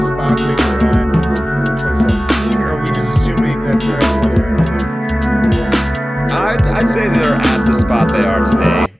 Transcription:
Already playing: wobble bass F#1, synth drone C#3 A3 F#4
0.29 high conga
0.37 open hi-hat
0.59 wobble bass C#2, snare
0.80 closed hi-hat, high conga
0.93 kick, high conga
1.14 low conga
1.23 closed hi-hat
1.36 shaker
1.45 wobble bass F#1
1.66 closed hi-hat
1.79 shaker
1.87 wobble bass C#2
2.00 high conga
2.09 kick, open hi-hat
2.30 snare
2.43 closed hi-hat
2.52 closed hi-hat, shaker
2.73 wobble bass E1
2.86 shaker
2.95 closed hi-hat
3.16 wobble bass F#1, synth drone B3, kick
3.37 closed hi-hat, high conga
3.73 high conga
3.80 open hi-hat
3.93 duduk E4
4.02 wobble bass C#2, snare
4.22 closed hi-hat, high conga
4.36 kick, high conga
4.58 low conga
4.66 closed hi-hat
4.79 shaker
5.09 wobble bass C#2, closed hi-hat
5.22 duduk B3, shaker
5.44 high conga
5.52 kick, open hi-hat
5.73 snare
5.86 closed hi-hat
5.95 closed hi-hat, shaker
6.16 wobble bass F#1
6.29 shaker
6.37 closed hi-hat
6.59 wobble bass F#1, kick
6.80 closed hi-hat, high conga
7.15 high conga
7.23 open hi-hat
7.45 wobble bass C#2, snare
7.66 closed hi-hat, high conga
7.79 kick, high conga
8.00 low conga
8.09 closed hi-hat
8.22 shaker
8.30 wobble bass C#2, noise sweep
8.52 closed hi-hat, high conga
8.64 low conga, shaker

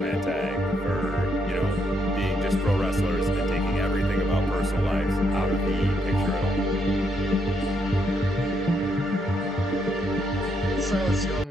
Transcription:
Already playing: sub bass G1, string machine G3 D4 A4 A#4 F5, synth texture D5
0.13 synth arpeggio sound G2
0.28 synth arpeggio sound D4
0.43 synth arpeggio sound G3
0.57 synth arpeggio sound G2
0.72 synth arpeggio sound G3
0.88 synth arpeggio sound G2
1.03 synth arpeggio sound G3
1.17 synth arpeggio sound G2
1.32 synth arpeggio sound D4
1.47 synth arpeggio sound G3
1.62 synth arpeggio sound G2
1.77 synth arpeggio sound G3
1.92 synth arpeggio sound G2
2.07 synth arpeggio sound G3
2.22 synth arpeggio sound G2
2.37 synth arpeggio sound D4
2.52 synth arpeggio sound G3
2.67 synth arpeggio sound G2
2.82 synth arpeggio sound G3
2.97 synth arpeggio sound G2
3.12 synth arpeggio sound G3
3.27 synth arpeggio sound G2
3.42 synth arpeggio sound D4
3.57 synth arpeggio sound G3
3.72 synth arpeggio sound G2
3.87 synth arpeggio sound G3
4.02 synth arpeggio sound G2
4.17 synth arpeggio sound G3
4.32 synth arpeggio sound G2
4.47 synth arpeggio sound D4
4.62 synth arpeggio sound G3
4.77 synth arpeggio sound G2
4.92 synth arpeggio sound G3
5.07 synth arpeggio sound G2
5.22 synth arpeggio sound G3
5.37 synth arpeggio sound G2
5.52 synth arpeggio sound D4
5.67 synth arpeggio sound G3
5.82 synth arpeggio sound G2
5.97 synth arpeggio sound G3
6.12 synth arpeggio sound G2
6.27 synth arpeggio sound G3
6.42 synth arpeggio sound G2
6.57 synth arpeggio sound D4
6.72 synth arpeggio sound G3
6.87 synth arpeggio sound G2
7.03 synth arpeggio sound G3
7.18 synth arpeggio sound G2
7.33 synth arpeggio sound G3
7.47 synth arpeggio sound G2
7.62 synth arpeggio sound D4
7.77 synth arpeggio sound G3
7.92 synth arpeggio sound G2
8.07 synth arpeggio sound G3
8.23 synth arpeggio sound G2
8.38 synth arpeggio sound C3
8.53 synth arpeggio sound G3
8.68 synth arpeggio sound F3
8.82 synth arpeggio sound G2
8.98 synth arpeggio sound D3
9.12 sub bass G1, synth arpeggio sound G3
9.28 synth arpeggio sound G2
9.43 synth arpeggio sound G3
9.58 synth arpeggio sound G2
9.73 synth arpeggio sound D4
9.88 synth arpeggio sound G3
10.03 synth arpeggio sound G2
10.18 synth arpeggio sound G3
10.33 synth arpeggio sound G2
10.48 synth arpeggio sound G3
10.63 synth arpeggio sound G2
10.78 synth arpeggio sound D4
10.93 synth arpeggio sound G3
11.08 synth arpeggio sound G2
11.23 synth arpeggio sound G3
11.38 synth arpeggio sound G2

